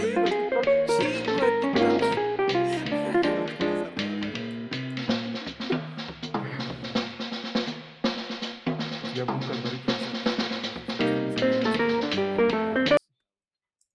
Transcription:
Already playing: G2
0.16 F4
0.25 F2, hi-hat pedal, ride
0.31 G#4
0.52 C5
0.62 D#2, ride
0.67 C#5
0.89 A#4
0.98 A#1, hi-hat pedal, ride
1.05 C5
1.13 snare
1.24 A4, snare, ride
1.36 G1, ride
1.42 A#4
1.62 C#4, ride
1.73 G#1 D#3 A#3 C#4 G4, hi-hat pedal, ride
1.80 F4
1.88 snare
1.99 A#4, snare, ride
2.11 A#1, ride
2.17 G#4
2.39 G4
2.47 C2, hi-hat pedal, ride
2.55 F4
2.72 ride
2.77 D#4
2.85 D2, ride
2.92 D4
3.14 F4
3.22 D#2 F3 G#3 D4, hi-hat pedal, ride
3.47 ride
3.59 F2 F3 G#3 D4, ride
3.97 G#2, hi-hat pedal, ride
4.22 kick, ride
4.34 A#2, ride
4.71 C3, hi-hat pedal, ride
4.97 snare, ride
5.08 A#2, snare
5.34 snare
5.46 kick, hi-hat pedal
5.60 snare
5.72 high tom
5.97 snare
6.08 kick
6.22 hi-hat pedal, high tom
6.34 mid tom
6.59 snare
6.70 kick
6.83 snare
6.95 snare, hi-hat pedal
7.19 snare
7.32 snare
7.43 snare
7.55 snare
7.67 hi-hat pedal, high tom
8.04 snare
8.17 snare
8.30 snare
8.42 snare, hi-hat pedal
8.66 high tom
8.79 snare
8.91 snare
9.03 snare
9.15 hi-hat pedal
9.28 mid tom
9.40 snare
9.52 snare
9.64 snare
9.88 snare, hi-hat pedal
10.01 snare
10.13 snare
10.26 snare
10.38 snare
10.51 snare
10.63 snare, hi-hat pedal
10.76 kick
10.88 snare
10.99 C3 G3 A#3 D#4, ride
11.36 A#2, hi-hat pedal, ride
11.42 C4 C5
11.50 snare
11.61 snare, ride
11.65 A3 A4
11.74 D#2, ride
11.79 A#3 A#4
11.87 snare
11.98 muted upright bass stroke, snare
12.03 D3 D4
12.11 G2, hi-hat pedal, ride
12.17 G3 G4
12.36 A#3 A#4, kick
12.49 F2, ride
12.53 A3 A4
12.76 C4 C5
12.86 D#2, hi-hat pedal, ride
12.90 D4 D5

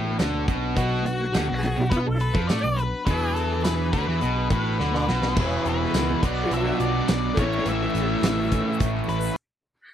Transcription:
Already playing: A1 A2 B3 D4 F#4
0.19 D2 B2 D3 F#3 B3 D4 F#4, snare, closed hi-hat, tambourine
0.48 B1 B2, kick, closed hi-hat
0.76 B1 B2 F#3 B3 D4 F#4, kick, closed hi-hat
1.06 B1 B2 F#4, closed hi-hat
1.34 D2 B2 D3 F#3 B3 D4 F#4, snare, closed hi-hat, tambourine
1.49 B1 B2
1.63 B3 D4 F#4, closed hi-hat
1.77 B1 B2
1.90 B2 F#3 B3 D4 F#4 B4, kick, closed hi-hat
2.07 B1 B2
2.20 B3 D4 F#4 B4, closed hi-hat
2.34 F2 F3, kick
2.47 A2 B2 F#3 A3 B3 D4 F#4 D5, snare, closed hi-hat, tambourine
2.64 B1 B2
2.76 B4, closed hi-hat
3.05 E2 B2 E3 F#3 B3 D4 F#4 B4, kick, closed hi-hat
3.35 A4, closed hi-hat
3.64 B2 F#3 B3 D4 F#4 B4, snare, closed hi-hat, tambourine
3.93 D2 D3 B3 D4 F#4 B4, kick, closed hi-hat
4.08 E2 E3
4.21 B1 B2 F#3 B3 D4 F#4, closed hi-hat
4.50 A1 A2 B3 D4 F#4 B4, kick, closed hi-hat
4.78 D2 B2 D3 F#3 B3 D4 F#4, snare
4.95 snare
5.08 B1 B2, snare
5.22 snare
5.35 E1 E2 B2 E3 G#3 B3 E4 G#4, kick, crash
5.40 E3 B4
5.65 E1 B4, closed hi-hat
5.94 C#2, snare, closed hi-hat, tambourine
6.22 B1 B2 F#3 B3 D4 F#4 D5, kick, closed hi-hat
6.51 B1 F#3 B3 D4 F#4 E5, closed hi-hat
6.80 B1 B3 D4 F#4 D5, closed hi-hat
7.08 B1 B2 F#3 B3 D4 F#4 D5, snare, closed hi-hat, tambourine
7.37 A1 A2 E3 A3 C#4 E4 C#5, kick, closed hi-hat
7.66 A1 A2 E3 A3 C#4 E4 E5, closed hi-hat
7.95 A1, closed hi-hat
8.23 A1, snare, closed hi-hat, tambourine
8.52 A3 C#4, kick, closed hi-hat
8.80 A1 E3 A3 C#4 E4, kick, closed hi-hat
9.09 A1 A3 C#4 B4, closed hi-hat

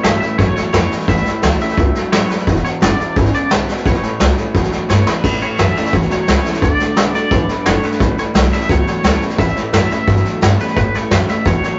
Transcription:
Already playing: A2
0.04 G2 A2 E3 F#3 A3 C#4 E4 E5, snare, hi-hat pedal
0.20 A2 E3 C#4 E4 E5, muted upright bass stroke, snare
0.38 E2 F#2 A2 F#3 C#5, kick, snare
0.42 E5
0.47 C#5
0.55 A2 F#3 C#5, muted upright bass stroke, snare
0.73 F2 A2 E3 A3 C#4 E4 C#5, snare, hi-hat pedal
0.90 A2 E3 C#4 E4, muted upright bass stroke, snare
0.99 snare
1.08 E2 A2 E3 E5, kick, snare
1.17 snare
1.25 A2 E3, muted upright bass stroke, snare
1.42 D2 A2 E3 F#3 A3 C#4 E4, snare, hi-hat pedal
1.60 A2 E3 C#4 E4 E5, muted upright bass stroke, snare
1.69 snare
1.77 C#2 G2 A2 F#3, kick, snare
1.95 A2 F#3, snare
2.12 A1 F#2 A2 E3 C#5, snare, hi-hat pedal
2.29 A2 E3 B4, muted upright bass stroke, snare
2.39 snare
2.47 E1 E2 B2, kick, snare
2.56 snare
2.64 E2 B2 C#5, muted upright bass stroke, snare
2.81 F#1 E2 C#3 D3 G#3 B3 E4 D5, snare, hi-hat pedal
2.98 E2 B2 B3 E4 D5, muted upright bass stroke, snare
3.16 G#1 E2 B2 C#3 C#5, kick, snare
3.25 snare
3.33 E2 C#3 D5, muted upright bass stroke, snare
3.50 B1 E2 B2 D3 G#3 B3 E4 B4, snare, hi-hat pedal
3.68 E2 B2 B3 E4, muted upright bass stroke, snare
3.77 snare
3.85 A1 A2 E3 C#5, kick, snare
3.94 snare
4.02 A2 E3, muted upright bass stroke, snare
4.19 C#2 A2 E3 F#3 A3 C#4 E4, snare, hi-hat pedal
4.37 A2 E3 C#4 E4, snare
4.54 E2 A2 F#3, kick, snare
4.63 snare
4.71 A2 F#3, muted upright bass stroke, snare
4.89 G2 A2 E3 A3 C#4 E4 C#5, snare, hi-hat pedal
5.06 A2 E3 C#4 E4 B4, muted upright bass stroke, snare
5.24 A2 E3, kick, snare, crash
5.33 snare
5.41 A2 E3 C#5, muted upright bass stroke, snare
5.58 F#2 A2 E3 F#3 A3 C#4 E4 E5, snare, hi-hat pedal
5.75 A2 E3 C#4 E4 E5, muted upright bass stroke, snare
5.85 snare
5.93 E2 A2 F#3 C#5, kick, snare
6.02 snare
6.10 A2 F#3 C#5, muted upright bass stroke, snare
6.27 C#2 A2 E3 A3 C#4 E4 C#5, snare, hi-hat pedal
6.45 A2 E3 C#4 E4, muted upright bass stroke, snare
6.54 snare
6.61 D2 D3 A3 D5, kick, snare
6.79 D3 A3, muted upright bass stroke, snare
6.96 B1 D3 A3 B3 D4 F#4, snare, hi-hat pedal
7.13 D3 A3 D4 F#4 D5, muted upright bass stroke, snare
7.30 A1 F#2 D3 B3, kick, snare
7.48 D3 B3, muted upright bass stroke, snare
7.65 F#1 G2 D3 A3 C#5, snare, hi-hat pedal
7.83 D3 A3 B4, muted upright bass stroke, snare
7.92 snare
8.00 A1 A2 E3, kick, snare
8.17 A2 E3 C#5, muted upright bass stroke, snare
8.34 B1 A2 E3 F#3 A3 C#4 E4 E5, snare, hi-hat pedal
8.51 A2 E3 C#4 E4 E5, muted upright bass stroke, snare
8.61 snare
8.69 C#2 E2 A2 F#3 C#5, kick, snare
8.86 A2 F#3 C#5, snare
9.03 D2 A2 E3 A3 C#4 E4 C#5, snare, hi-hat pedal
9.21 A2 E3 C#4 E4, muted upright bass stroke, snare
9.30 snare
9.38 E2 A2 E3 E5, kick, snare
9.47 snare
9.55 A2 E3, muted upright bass stroke, snare
9.72 F#2 A2 E3 F#3 A3 C#4 E4 E5, snare, hi-hat pedal
9.90 A2 E3 C#4 E4 E5, muted upright bass stroke, snare
10.07 E2 G2 A2 F#3, kick, snare
10.17 snare
10.24 A2 F#3, muted upright bass stroke, snare
10.41 G2 A2 E3 A3 C#4 E4 C#5, snare, hi-hat pedal
10.58 A2 E3 C#4 E4 B4, muted upright bass stroke, snare
10.68 snare
10.76 A2 E3 B4, kick, snare
10.94 A2 E3 C#5, muted upright bass stroke, snare
11.11 F#2 A2 E3 F#3 A3 C#4 E4 E5, snare, hi-hat pedal
11.27 A2 E3 C#4 E4 E5, muted upright bass stroke, snare
11.45 E2 A2 F#3 C#5, kick, snare
11.63 A2 F#3 C#5, muted upright bass stroke, snare

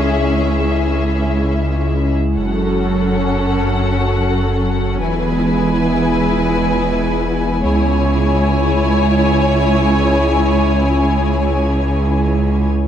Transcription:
Already playing: C#2 G#3 C#4 E4 G#4 E5
2.37 F#1 F#2 F#3 C#4 F#4 A4 F#5
5.01 E1 E2 G#3 B3 E4 G#4 B4 G#5
7.63 C#2 G#3 C#4 E4 G#4 C#5 G#5

